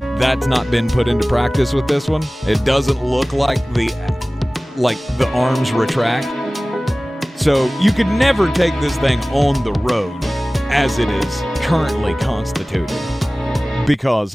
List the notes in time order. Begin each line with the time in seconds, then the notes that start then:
Already playing: B1 C#4 A4 C#5 D#5 B5
0.22 closed hi-hat, high woodblock, shaker
0.41 B3 B4
0.54 B3 B4, cross-stick, snare, closed hi-hat, shaker
0.88 C#2, closed hi-hat, shaker
1.09 G#3 G#4
1.20 G#3 G#4, closed hi-hat, shaker
1.41 B3 B4
1.54 B1 C#4 C#5, kick, closed hi-hat, high woodblock, shaker
1.88 cross-stick, snare, closed hi-hat, shaker
2.08 kick
2.19 A5, open hi-hat, shaker
2.42 A#1
2.55 B1, kick, closed hi-hat, shaker
2.88 kick, closed hi-hat, high woodblock, shaker
3.21 cross-stick, snare, closed hi-hat, shaker
3.55 A1, kick, closed hi-hat, shaker
3.75 kick
3.88 closed hi-hat, shaker
4.08 kick
4.21 G#1, closed hi-hat, high woodblock, shaker
4.42 kick
4.55 cross-stick, snare, closed hi-hat, shaker
4.88 snare, open hi-hat, shaker
5.08 C2
5.20 C#3 E3 B3 C#4 D#4 E4 C#5 D#5 B5, kick, closed hi-hat, shaker
5.55 closed hi-hat, high woodblock, shaker
5.75 B3 B4
5.88 B3 B4, cross-stick, snare, closed hi-hat, shaker
6.22 closed hi-hat, shaker
6.43 G#3 G#4
6.54 G#3 G#4, closed hi-hat, shaker
6.73 B3 B4
6.88 C#4 C#5, kick, closed hi-hat, high woodblock, shaker
7.21 cross-stick, snare, closed hi-hat, shaker
7.41 kick
7.54 C#3 B3 D#4 E4, open hi-hat, shaker
7.86 C#2 C#3 B3 D#4 E4 D#5, kick, closed hi-hat, shaker
8.22 kick, closed hi-hat, high woodblock, shaker
8.54 cross-stick, snare, closed hi-hat, shaker
8.88 B1, closed hi-hat, shaker
9.09 kick
9.22 closed hi-hat, shaker
9.42 kick
9.54 G#1, closed hi-hat, high woodblock, shaker
9.75 kick
9.88 cross-stick, snare, closed hi-hat, shaker
10.20 B1 B2 A3 C#4 D#4 A4 D#5 B5, snare, open hi-hat, shaker
10.54 B2 A3 C#4 D#4 C#5, kick, closed hi-hat, shaker
10.89 closed hi-hat, high woodblock, shaker
11.08 B3 B4
11.20 B3 B4, cross-stick, snare, closed hi-hat, shaker
11.55 C#2, closed hi-hat, shaker
11.76 G#3 G#4
11.86 G#3 G#4, closed hi-hat, shaker
12.07 B3 B4
12.21 B1 C#4 C#5, kick, closed hi-hat, high woodblock, shaker
12.55 cross-stick, snare, closed hi-hat, shaker
12.74 kick
12.86 B2 A3 C#4 D#4 A5, open hi-hat, shaker
13.08 A#1
13.19 B1 B2 A3 C#4 D#4, kick, closed hi-hat, shaker
13.55 kick, closed hi-hat, high woodblock, shaker